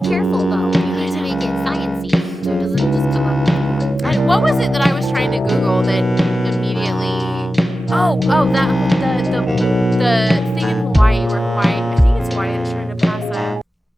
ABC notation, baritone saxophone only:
X:1
M:4/4
L:1/16
Q:"Swing 16ths" 1/4=88
K:F#
V:1 name="Baritone saxophone" clef=bass
F,,6- F,, C,,4- C,, z2 E,, z | C,,6- C,, =E,, =C,,4 z2 =D,, z | B,,6- B,, F,,4- F,, z2 A,, z | =C,,6- C,, _E,, B,,4 z2 =A,, z |
A,,6- A,, E,,4- E,, z2 G,, z |]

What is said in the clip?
careful though. You need to make it sciency so it doesn't just come up with porn. I- what was it that I was trying to Google that immediately? Oh, oh, that the the the thing in Hawaii where Hawaii, I think it's Hawaii that's trying to pass a